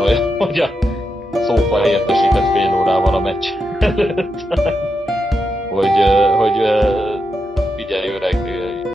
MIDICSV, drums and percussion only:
0, 0, Header, 1, 2, 480
1, 0, Start_track
1, 0, Tempo, 750000
1, 1008, Time_signature, 4, 2, 24, 8
1, 5718, End_track
2, 0, Start_track
2, 0, Title_t, "Drums"
2, 50, Note_on_c, 9, 36, 66
2, 114, Note_off_c, 9, 36, 0
2, 527, Note_on_c, 9, 36, 65
2, 591, Note_off_c, 9, 36, 0
2, 1005, Note_on_c, 9, 36, 71
2, 1069, Note_off_c, 9, 36, 0
2, 1483, Note_on_c, 9, 36, 73
2, 1547, Note_off_c, 9, 36, 0
2, 1961, Note_on_c, 9, 36, 67
2, 2025, Note_off_c, 9, 36, 0
2, 2441, Note_on_c, 9, 36, 68
2, 2505, Note_off_c, 9, 36, 0
2, 2922, Note_on_c, 9, 36, 58
2, 2986, Note_off_c, 9, 36, 0
2, 3403, Note_on_c, 9, 36, 66
2, 3467, Note_off_c, 9, 36, 0
2, 3884, Note_on_c, 9, 36, 60
2, 3948, Note_off_c, 9, 36, 0
2, 4365, Note_on_c, 9, 36, 58
2, 4429, Note_off_c, 9, 36, 0
2, 4845, Note_on_c, 9, 36, 63
2, 4909, Note_off_c, 9, 36, 0
2, 5328, Note_on_c, 9, 36, 65
2, 5392, Note_off_c, 9, 36, 0
2, 5718, End_track
0, 0, End_of_file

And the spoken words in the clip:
olyan, hogy a szófa értesített fél órával a meccs előtt. hogy, hogy figyelj öreg,